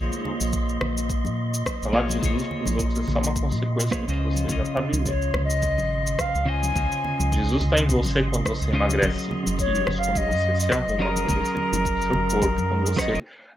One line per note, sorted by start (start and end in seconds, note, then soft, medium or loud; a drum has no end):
0.00 1.90 A#3 medium
0.00 1.91 F4 medium
0.00 1.92 G#4 medium
0.00 1.92 C5 medium
0.00 1.93 C#5 medium
0.00 13.20 D#5 medium
0.00 13.20 C6 medium
0.12 cabasa soft
0.25 low conga medium
0.41 0.78 A#1 loud
0.41 high conga loud
0.41 cabasa medium
0.53 kick medium
0.53 cabasa medium
0.69 cabasa soft
0.81 1.27 A#1 medium
0.81 cross-stick medium
0.81 high conga medium
0.81 low conga medium
0.98 cabasa medium
1.10 kick loud
1.10 cabasa medium
1.25 1.63 A#2 medium
1.25 high conga loud
1.25 cabasa soft
1.54 cabasa medium
1.66 kick loud
1.66 cross-stick medium
1.66 high conga medium
1.66 cabasa medium
1.82 2.20 A#1 medium
1.82 cabasa soft
1.93 2.18 A#3 medium
1.93 2.20 F4 medium
1.93 2.20 G#4 medium
1.93 2.21 C#5 loud
2.09 high conga medium
2.09 cabasa medium
2.20 2.36 A#1 loud
2.20 3.89 A#3 medium
2.20 3.89 F4 medium
2.20 3.90 G#4 medium
2.20 kick loud
2.20 low conga medium
2.20 cabasa medium
2.24 3.91 C5 medium
2.24 3.92 C#5 medium
2.39 cabasa soft
2.51 low conga medium
2.66 3.04 A#1 medium
2.66 high conga loud
2.66 cabasa medium
2.79 kick medium
2.79 cabasa medium
2.95 cabasa soft
3.08 3.53 A#1 medium
3.08 low conga medium
3.24 cabasa medium
3.36 kick loud
3.36 cabasa medium
3.52 3.90 A#2 medium
3.52 high conga medium
3.52 cabasa soft
3.80 cabasa medium
3.91 4.04 A#3 medium
3.91 4.04 F4 medium
3.91 4.05 G#4 medium
3.91 4.05 C5 medium
3.91 4.05 C#5 loud
3.91 kick loud
3.91 cross-stick medium
3.91 high conga medium
3.91 cabasa medium
4.07 4.46 C#2 medium
4.07 4.46 C#3 medium
4.07 4.46 C#4 medium
4.07 4.46 F4 medium
4.07 4.47 C5 medium
4.07 4.47 D#5 loud
4.07 cabasa soft
4.37 high conga medium
4.37 cabasa medium
4.47 4.62 C#2 medium
4.47 6.43 C#3 medium
4.47 6.44 C#4 medium
4.47 6.45 F4 medium
4.47 kick loud
4.47 low conga medium
4.47 cabasa medium
4.51 6.45 C#5 medium
4.51 6.46 D#5 medium
4.65 cabasa soft
4.77 low conga medium
4.93 5.31 C#2 loud
4.93 high conga medium
4.93 cabasa medium
5.06 5.42 C#5 medium
5.06 kick medium
5.06 cabasa medium
5.22 cabasa soft
5.34 5.80 C#2 medium
5.34 cross-stick medium
5.34 high conga medium
5.34 low conga medium
5.45 6.22 D#5 loud
5.50 cabasa medium
5.62 kick medium
5.62 cabasa medium
5.78 6.16 G#1 medium
5.78 high conga medium
5.78 cabasa soft
6.07 cabasa medium
6.19 6.50 F5 medium
6.19 kick loud
6.19 cross-stick medium
6.19 high conga medium
6.19 cabasa medium
6.35 6.72 C#2 medium
6.35 cabasa soft
6.45 6.71 C#3 medium
6.45 6.72 C#4 medium
6.45 6.73 F4 medium
6.45 6.73 C5 medium
6.45 6.73 D#5 loud
6.45 7.61 G#5 loud
6.63 high conga medium
6.63 cabasa medium
6.72 6.89 C#2 loud
6.72 8.69 C#3 medium
6.72 8.70 C#4 medium
6.72 8.71 F4 medium
6.72 kick loud
6.72 low conga medium
6.72 cabasa medium
6.77 8.71 C5 medium
6.77 8.72 D#5 medium
6.92 cabasa soft
7.04 low conga medium
7.20 7.58 C#2 loud
7.20 high conga medium
7.20 cabasa medium
7.32 kick medium
7.32 cabasa medium
7.49 cabasa soft
7.61 8.06 C#2 medium
7.61 low conga medium
7.77 cabasa medium
7.89 kick loud
7.89 cabasa medium
8.05 8.42 G#1 loud
8.05 high conga medium
8.05 cabasa soft
8.34 cabasa medium
8.46 kick medium
8.46 cross-stick medium
8.46 high conga medium
8.46 cabasa soft
8.61 8.99 C#2 medium
8.61 cabasa soft
8.73 8.99 C#3 medium
8.73 8.99 C#4 medium
8.73 8.99 F4 medium
8.73 9.00 C5 medium
8.73 9.00 D#5 loud
8.89 high conga medium
8.89 cabasa medium
8.99 9.15 F#1 loud
8.99 10.96 F#3 medium
8.99 10.97 C#4 medium
8.99 10.97 G#4 medium
8.99 kick loud
8.99 low conga loud
8.99 cabasa soft
9.03 10.98 A#4 medium
9.03 10.99 D#5 medium
9.19 cabasa soft
9.31 low conga medium
9.47 9.84 F#1 medium
9.47 high conga medium
9.47 cabasa medium
9.59 9.94 C#5 loud
9.59 kick medium
9.59 cabasa soft
9.75 cabasa soft
9.87 10.33 F#1 medium
9.87 cross-stick medium
9.87 high conga medium
9.87 low conga medium
9.98 10.18 F5 loud
10.03 cabasa medium
10.15 10.60 D#5 loud
10.15 kick medium
10.15 cabasa soft
10.31 10.69 F#2 medium
10.31 high conga medium
10.31 cabasa soft
10.60 11.03 D#5 loud
10.60 cabasa medium
10.72 kick medium
10.72 cross-stick medium
10.72 high conga medium
10.72 cabasa soft
10.88 11.25 F#1 medium
10.88 cabasa soft
10.99 11.25 F#3 medium
10.99 11.25 C#4 medium
10.99 11.26 G#4 medium
10.99 11.26 A#4 medium
10.99 12.99 A#4 loud
10.99 11.26 D#5 loud
11.16 high conga medium
11.16 cabasa medium
11.26 11.42 F#1 loud
11.26 12.95 F#3 medium
11.26 12.95 C#4 medium
11.26 12.96 G#4 medium
11.26 kick loud
11.26 low conga medium
11.26 cabasa medium
11.30 12.97 A#4 medium
11.30 12.97 D#5 medium
11.45 cabasa soft
11.57 low conga medium
11.72 12.10 F#1 loud
11.72 high conga medium
11.72 cabasa medium
11.85 kick medium
11.85 cabasa medium
12.02 cabasa soft
12.13 12.59 F#1 medium
12.13 low conga medium
12.30 cabasa medium
12.42 kick loud
12.42 cabasa medium
12.57 12.95 F#2 medium
12.57 high conga medium
12.57 cabasa soft
12.86 cabasa medium
12.96 13.09 F#3 loud
12.96 13.10 C#4 medium
12.96 13.10 G#4 medium
12.96 13.11 A#4 medium
12.96 13.20 D#5 medium
12.96 13.11 F#5 loud
12.96 kick loud
12.96 cross-stick medium
12.96 high conga medium
12.96 cabasa soft
13.12 13.20 F#1 medium
13.12 13.20 F#3 loud
13.12 13.20 C#4 medium
13.12 13.20 G#4 medium
13.12 13.20 A#4 medium
13.12 13.20 D#5 loud
13.12 cabasa soft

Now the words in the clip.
para os outros. Falar de Jesus para os outros é só uma consequência do que você já está vivendo. Jesus está em você quando você emagrece 5 quilos, quando você se arruma, quando você cuida do seu corpo, quando você